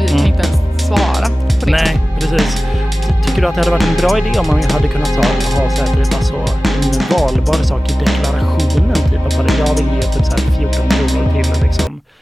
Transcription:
0.00 0.95 D#2 medium
0.00 1.64 C3 medium
0.00 1.64 G3 medium
0.00 1.64 C4 medium
0.00 1.64 D#4 medium
0.08 closed hi-hat medium
0.18 closed hi-hat soft
0.25 kick loud
0.43 snare medium
0.43 closed hi-hat medium
0.54 kick loud
0.79 closed hi-hat medium
0.79 shaker soft
0.96 1.49 C2 loud
0.96 snare loud
1.14 closed hi-hat medium
1.25 shaker medium
1.50 1.66 C2 loud
1.50 kick medium
1.50 closed hi-hat medium
1.60 closed hi-hat soft
1.67 2.73 F1 loud
1.67 7.32 F3 medium
1.67 11.87 C4 medium
1.67 7.31 G4 medium
1.67 7.32 G#4 loud
1.67 kick loud
1.78 shaker soft
1.85 snare medium
1.85 closed hi-hat medium
1.96 kick loud
2.21 closed hi-hat medium
2.39 snare loud
2.56 closed hi-hat medium
2.74 3.79 G#1 medium
2.92 closed hi-hat medium
3.02 closed hi-hat soft
3.10 kick loud
3.27 snare medium
3.27 closed hi-hat medium
3.38 kick loud
3.63 closed hi-hat medium
3.80 4.29 D#1 loud
3.80 snare loud
3.98 closed hi-hat medium
4.09 shaker medium
4.29 4.50 D1 loud
4.34 kick medium
4.34 closed hi-hat medium
4.44 closed hi-hat soft
4.52 5.57 F1 loud
4.52 kick loud
4.62 shaker soft
4.70 snare medium
4.70 closed hi-hat medium
4.80 kick loud
5.05 closed hi-hat medium
5.23 snare loud
5.40 closed hi-hat medium
5.44 closed hi-hat medium
5.46 closed hi-hat soft
5.51 closed hi-hat soft
5.56 6.63 G#1 medium
5.56 closed hi-hat soft
5.76 closed hi-hat medium
5.86 closed hi-hat soft
5.94 kick loud
6.04 shaker soft
6.11 snare medium
6.11 closed hi-hat medium
6.22 kick loud
6.47 kick medium
6.47 closed hi-hat medium
6.64 6.99 G1 loud
6.64 snare loud
6.82 closed hi-hat medium
6.93 shaker medium
7.00 snare medium
7.11 snare medium
7.18 7.34 F1 medium
7.18 kick medium
7.18 closed hi-hat medium
7.28 closed hi-hat soft
7.35 8.41 C2 loud
7.35 11.87 C3 medium
7.35 11.87 G3 medium
7.35 11.87 D#4 medium
7.35 kick loud
7.46 shaker soft
7.53 snare medium
7.53 closed hi-hat medium
7.64 kick loud
7.89 closed hi-hat medium
8.07 snare loud
8.24 closed hi-hat medium
8.42 9.47 D#2 medium
8.60 closed hi-hat medium
8.70 closed hi-hat soft
8.77 kick loud
8.95 snare medium
8.95 closed hi-hat medium
9.06 kick loud
9.31 closed hi-hat medium
9.48 9.97 A#1 loud
9.48 snare loud
9.66 closed hi-hat medium
9.77 shaker medium
9.97 10.18 A1 loud
10.02 kick medium
10.02 closed hi-hat medium
10.12 closed hi-hat soft
10.19 11.25 C2 loud
10.19 kick loud
10.30 shaker soft
10.38 snare medium
10.38 closed hi-hat medium
10.48 kick loud
10.73 closed hi-hat medium
10.91 snare loud
11.08 closed hi-hat medium
11.26 11.87 D#2 medium
11.44 closed hi-hat medium
11.54 closed hi-hat soft
11.62 kick loud
11.79 snare medium
11.79 closed hi-hat medium

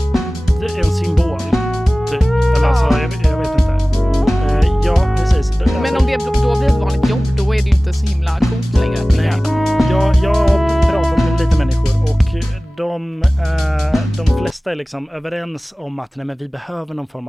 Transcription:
0.00 0.10 C#2 loud
0.00 0.11 G#4 medium
0.00 closed hi-hat soft
0.14 0.79 E2 medium
0.14 0.30 F#4 medium
0.14 snare loud
0.35 closed hi-hat medium
0.48 1.14 G#4 medium
0.48 kick medium
0.48 closed hi-hat medium
0.68 closed hi-hat medium
0.83 1.48 F#2 medium
0.83 closed hi-hat medium
1.04 closed hi-hat soft
1.17 1.50 E4 medium
1.17 kick medium
1.17 closed hi-hat medium
1.39 snare soft
1.39 closed hi-hat soft
1.52 2.17 A1 medium
1.52 1.89 F#4 loud
1.52 snare loud
1.73 closed hi-hat soft
1.86 2.21 G#4 loud
1.86 kick medium
1.86 closed hi-hat medium
2.07 closed hi-hat medium
2.21 2.86 B1 loud
2.21 2.86 A#4 loud
2.21 kick medium
2.21 closed hi-hat medium
2.42 closed hi-hat medium
2.55 closed hi-hat medium
2.76 closed hi-hat medium
2.90 3.42 A#1 medium
2.90 3.06 F#4 medium
2.90 snare medium
3.11 closed hi-hat medium
3.24 3.84 D#4 medium
3.24 kick medium
3.24 closed hi-hat medium
3.44 muted upright bass stroke soft
3.44 closed hi-hat medium
3.58 4.24 F#1 medium
3.58 kick medium
3.58 closed hi-hat medium
3.79 closed hi-hat soft
3.89 4.19 G#3 medium
3.89 3.95 D#4 medium
3.93 4.19 C#4 medium
3.93 4.25 E4 medium
3.93 4.20 F#4 medium
3.93 4.20 A#4 medium
3.93 closed hi-hat medium
4.14 closed hi-hat medium
4.23 4.30 G#4 medium
4.27 4.93 F#1 medium
4.27 4.64 F#4 loud
4.27 snare loud
4.49 closed hi-hat soft
4.62 4.99 G#4 medium
4.62 kick medium
4.62 closed hi-hat medium
4.82 closed hi-hat medium
4.96 5.62 G#1 loud
4.96 5.40 F#4 loud
4.96 kick loud
4.96 closed hi-hat medium
5.17 closed hi-hat soft
5.31 kick medium
5.31 closed hi-hat medium
5.52 closed hi-hat soft
5.60 5.68 A4 medium
5.64 6.31 D#2 medium
5.64 5.91 A#3 medium
5.64 5.92 D#4 medium
5.64 5.92 G#4 medium
5.64 6.02 A#4 loud
5.64 5.92 C5 medium
5.64 snare medium
5.87 closed hi-hat medium
5.99 7.38 G#4 medium
5.99 kick medium
5.99 closed hi-hat medium
6.20 closed hi-hat medium
6.34 7.00 C2 medium
6.34 closed hi-hat medium
6.55 closed hi-hat soft
6.67 7.19 A#3 medium
6.67 7.20 D#4 medium
6.67 7.20 G#4 medium
6.67 7.20 A#4 medium
6.67 kick medium
6.67 closed hi-hat medium
6.90 closed hi-hat medium
7.03 7.69 C2 medium
7.03 snare loud
7.25 closed hi-hat soft
7.38 closed hi-hat medium
7.58 closed hi-hat medium
7.72 8.37 C#2 medium
7.72 kick loud
7.72 closed hi-hat medium
7.93 closed hi-hat medium
8.06 closed hi-hat medium
8.27 closed hi-hat medium
8.40 9.06 A#1 medium
8.40 snare loud
8.62 closed hi-hat soft
8.74 9.73 G#3 medium
8.74 9.73 C#4 medium
8.74 9.73 F#4 medium
8.74 9.74 B4 loud
8.74 kick medium
8.74 closed hi-hat medium
8.96 closed hi-hat medium
9.10 9.75 G#1 medium
9.10 kick medium
9.10 closed hi-hat medium
9.31 closed hi-hat soft
9.45 10.10 D#4 loud
9.45 closed hi-hat medium
9.66 closed hi-hat medium
9.79 10.44 B1 medium
9.79 snare loud
10.00 closed hi-hat soft
10.14 12.51 E4 loud
10.14 kick medium
10.14 closed hi-hat medium
10.34 closed hi-hat medium
10.46 11.13 C#2 loud
10.46 10.98 G#3 medium
10.46 10.99 C#4 medium
10.46 10.99 F#4 medium
10.46 11.00 G#4 medium
10.46 kick loud
10.46 closed hi-hat medium
10.69 closed hi-hat soft
10.82 kick medium
10.82 closed hi-hat medium
11.04 closed hi-hat soft
11.17 11.82 A#1 loud
11.17 snare medium
11.38 closed hi-hat medium
11.51 kick medium
11.51 closed hi-hat medium
11.71 closed hi-hat medium
11.86 12.51 G#1 medium
11.86 closed hi-hat medium
12.07 closed hi-hat soft
12.20 kick loud
12.20 closed hi-hat medium
12.42 snare soft
12.42 closed hi-hat medium
13.24 13.89 C#2 loud
13.24 kick loud
13.24 closed hi-hat medium
13.45 closed hi-hat soft
13.58 closed hi-hat medium
13.79 closed hi-hat medium
13.92 14.50 G#1 medium
13.92 snare loud
14.14 closed hi-hat medium
14.26 14.50 B3 medium
14.26 14.50 C#4 medium
14.26 14.50 F#4 medium
14.26 14.50 G#4 medium
14.26 14.50 B4 medium
14.26 kick medium
14.26 closed hi-hat medium
14.47 closed hi-hat medium

